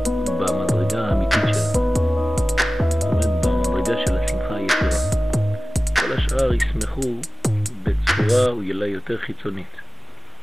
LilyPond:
<<
  \new Staff \with { instrumentName = "Harp" } { \time 4/4 \key cis \dorian \tempo 4 = 142 <b b'>8 <cis' cis''>8 <dis' dis''>4. <e' e''>8 <dis' dis''>4 | <b b'>8 <cis' cis''>8 <dis' dis''>4. <e' e''>8 <dis' dis''>4 | <b b'>8 <cis' cis''>8 <dis' dis''>4. <e' e''>8 <dis' dis''>4 | r1 |
r1 | }
  \new Staff \with { instrumentName = "808-style bass" } { \clef bass \time 4/4 \key cis \dorian gis,,16 g,,16 r4 gis,8 r8 gis,,8 gis,16 gis,8. | gis,,8 dis,4 gis,,4 dis,8 gis,16 dis,8. | gis,,4 r8 gis,,4 r8. b,,8 gis,16 | gis,,8 gis,8 r8 gis,,8 r8 gis,,8. gis,,8.~ |
gis,,16 g,,16 r4 gis,8 r8 gis,,8 gis,16 gis,8. | }
  \new DrumStaff \with { instrumentName = "Drums" } \drummode { \time 4/4 hh8 hh8 hh8 hh8 hh4 hc8 hho8 | hh8 hh8 r8 hh16 hh16 hc8. hh16 hh8 hh8 | hh8 hh8 hh8 hh8 hh4 hc8 hho8 | hh8 hh8 r8 hh16 hh16 hc8. hh16 hh8 hh8 |
hh8 hh8 hh8 hh8 hh4 hc8 hho8 | }
>>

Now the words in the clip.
במדרגה האמיתית שלה. זאת אומרת, במדרגה של השמחה היתרה. כל השאר ישמחו בצורה אולי יותר חיצונית.